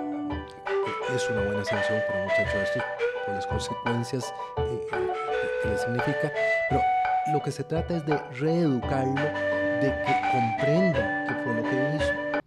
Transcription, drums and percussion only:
0.14 bombo rim
0.31 bombo low
0.67 bombo rim
0.85 bombo rim
1.37 bombo rim, bombo low
1.73 bombo rim
2.44 bombo low
2.80 bombo rim
2.98 bombo rim
3.51 bombo rim, bombo low
3.86 bombo rim
4.57 bombo low
4.93 bombo rim
5.11 bombo rim
5.64 bombo rim, bombo low
5.99 bombo rim
6.71 bombo low
6.88 bombo rim
7.05 bombo rim
7.76 bombo low
8.12 bombo rim
8.83 bombo low
9.17 bombo rim
9.36 bombo rim
9.88 bombo rim, bombo low
10.23 bombo rim
10.94 bombo low
11.29 bombo rim
11.47 bombo rim
11.99 bombo rim, bombo low
12.34 bombo rim

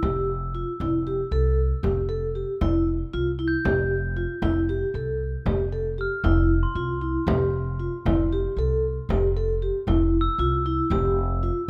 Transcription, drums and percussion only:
0.03 frame drum
0.81 frame drum
1.84 frame drum
2.61 frame drum
3.65 frame drum
4.42 frame drum
5.46 frame drum
6.24 frame drum
7.28 frame drum
8.06 frame drum
9.10 frame drum
9.88 frame drum
10.91 frame drum

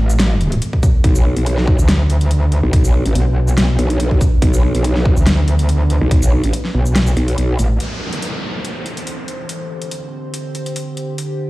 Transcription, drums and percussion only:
0.10 shaker
0.20 snare, closed hi-hat
0.41 closed hi-hat
0.52 closed hi-hat
0.62 closed hi-hat
0.73 kick
0.83 kick, closed hi-hat, shaker
1.04 kick, closed hi-hat
1.15 shaker
1.37 closed hi-hat
1.46 closed hi-hat
1.58 snare
1.67 kick
1.79 shaker
1.89 snare, closed hi-hat
2.10 closed hi-hat
2.21 closed hi-hat
2.31 closed hi-hat
2.52 closed hi-hat
2.73 kick, closed hi-hat
2.84 shaker
3.06 closed hi-hat
3.15 closed hi-hat
3.48 shaker
3.58 snare, closed hi-hat
3.79 closed hi-hat
3.90 closed hi-hat
4.00 closed hi-hat
4.11 kick
4.21 kick, closed hi-hat, shaker
4.42 kick, closed hi-hat
4.54 shaker
4.75 closed hi-hat
4.84 closed hi-hat
4.96 snare
5.05 kick
5.17 shaker
5.27 snare, closed hi-hat
5.48 closed hi-hat
5.59 closed hi-hat
5.69 closed hi-hat
5.90 closed hi-hat
6.11 kick, closed hi-hat
6.22 shaker
6.44 closed hi-hat
6.53 closed hi-hat
6.65 snare
6.86 shaker
6.96 snare, closed hi-hat
7.07 shaker
7.17 closed hi-hat
7.28 closed hi-hat
7.38 closed hi-hat
7.59 closed hi-hat, shaker
7.80 closed hi-hat
8.13 closed hi-hat
8.22 closed hi-hat
8.65 closed hi-hat
8.86 closed hi-hat
8.97 closed hi-hat
9.07 closed hi-hat
9.28 closed hi-hat
9.49 closed hi-hat
9.82 closed hi-hat
9.91 closed hi-hat
10.34 closed hi-hat
10.55 closed hi-hat
10.66 closed hi-hat
10.76 closed hi-hat
10.97 closed hi-hat
11.18 closed hi-hat

